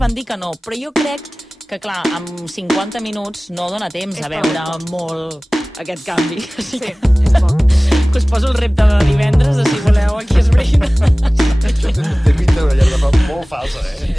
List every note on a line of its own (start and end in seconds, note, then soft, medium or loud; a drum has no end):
0.09 closed hi-hat medium
0.20 closed hi-hat medium
0.31 closed hi-hat medium
0.43 closed hi-hat medium
0.53 closed hi-hat medium
0.64 closed hi-hat medium
0.75 closed hi-hat medium
0.96 finger snap medium
0.96 snare loud
0.96 closed hi-hat medium
1.07 closed hi-hat medium
1.18 closed hi-hat medium
1.25 closed hi-hat medium
1.32 closed hi-hat soft
1.39 closed hi-hat medium
1.51 closed hi-hat medium
1.61 closed hi-hat medium
1.83 closed hi-hat medium
1.94 closed hi-hat medium
2.05 finger snap medium
2.05 snare medium
2.05 closed hi-hat medium
2.17 closed hi-hat medium
2.27 closed hi-hat medium
2.38 closed hi-hat medium
2.48 closed hi-hat medium
2.70 finger snap medium
2.70 snare loud
2.70 closed hi-hat medium
2.81 closed hi-hat medium
2.92 closed hi-hat medium
2.99 closed hi-hat medium
3.06 closed hi-hat soft
3.13 closed hi-hat medium
3.25 closed hi-hat medium
3.35 closed hi-hat medium
3.57 closed hi-hat medium
3.68 closed hi-hat medium
3.78 closed hi-hat medium
3.90 closed hi-hat medium
4.01 closed hi-hat medium
4.11 closed hi-hat medium
4.22 closed hi-hat medium
4.44 finger snap medium
4.44 snare loud
4.44 closed hi-hat medium
4.55 closed hi-hat medium
4.66 closed hi-hat medium
4.73 closed hi-hat medium
4.80 closed hi-hat soft
4.87 closed hi-hat medium
4.99 closed hi-hat medium
5.08 closed hi-hat medium
5.31 closed hi-hat medium
5.42 closed hi-hat medium
5.52 finger snap medium
5.52 snare medium
5.52 closed hi-hat medium
5.64 closed hi-hat medium
5.75 closed hi-hat medium
5.85 closed hi-hat medium
5.96 open hi-hat medium
6.18 finger snap medium
6.18 snare loud
6.18 closed hi-hat medium
6.29 closed hi-hat medium
6.40 closed hi-hat medium
6.51 closed hi-hat medium
6.61 closed hi-hat medium
6.73 closed hi-hat medium
6.82 closed hi-hat medium
7.05 7.26 C#2 loud
7.05 kick loud
7.05 closed hi-hat medium
7.16 closed hi-hat medium
7.26 7.50 C#2 loud
7.26 kick loud
7.26 closed hi-hat medium
7.38 closed hi-hat medium
7.48 7.59 E3 loud
7.48 closed hi-hat medium
7.59 8.75 C#2 loud
7.59 kick medium
7.59 closed hi-hat medium
7.70 closed hi-hat medium
7.92 finger snap medium
7.92 snare loud
7.92 closed hi-hat medium
8.03 closed hi-hat medium
8.13 closed hi-hat medium
8.21 closed hi-hat medium
8.28 closed hi-hat soft
8.35 closed hi-hat medium
8.47 closed hi-hat medium
8.56 closed hi-hat medium
8.79 8.99 C#2 loud
8.79 kick loud
8.79 closed hi-hat medium
8.90 closed hi-hat medium
9.00 9.32 C#3 loud
9.00 finger snap medium
9.00 kick medium
9.00 snare medium
9.00 closed hi-hat medium
9.12 closed hi-hat medium
9.23 closed hi-hat medium
9.33 9.64 C#3 medium
9.33 kick loud
9.33 closed hi-hat medium
9.44 closed hi-hat medium
9.65 finger snap medium
9.65 snare loud
9.65 closed hi-hat medium
9.76 closed hi-hat medium
9.87 10.08 B1 loud
9.87 kick medium
9.87 closed hi-hat medium
9.95 closed hi-hat medium
10.02 closed hi-hat soft
10.09 closed hi-hat medium
10.20 closed hi-hat medium
10.30 10.52 C#2 loud
10.30 kick loud
10.30 closed hi-hat medium
10.52 10.73 A1 loud
10.52 kick loud
10.52 closed hi-hat medium
10.64 closed hi-hat medium
10.74 10.98 A1 loud
10.74 kick medium
10.74 closed hi-hat medium
10.86 closed hi-hat medium
10.96 11.07 E2 loud
10.96 closed hi-hat medium
11.07 11.96 A1 loud
11.07 kick loud
11.07 closed hi-hat medium
11.18 closed hi-hat medium
11.39 finger snap medium
11.39 snare loud
11.39 closed hi-hat medium
11.50 closed hi-hat medium
11.61 closed hi-hat medium
11.68 closed hi-hat medium
11.76 closed hi-hat soft
11.82 closed hi-hat medium
11.94 12.12 E3 loud
11.94 closed hi-hat medium
12.04 closed hi-hat medium
12.10 12.26 A1 loud
12.26 12.47 A1 loud
12.26 kick loud
12.26 closed hi-hat medium
12.38 closed hi-hat medium
12.48 12.80 A1 loud
12.48 finger snap medium
12.48 kick medium
12.48 snare medium
12.48 closed hi-hat medium
12.60 closed hi-hat medium
12.70 closed hi-hat medium
12.81 13.12 A1 loud
12.81 kick medium
12.81 closed hi-hat medium
12.92 open hi-hat medium
13.13 kick loud
13.13 snare medium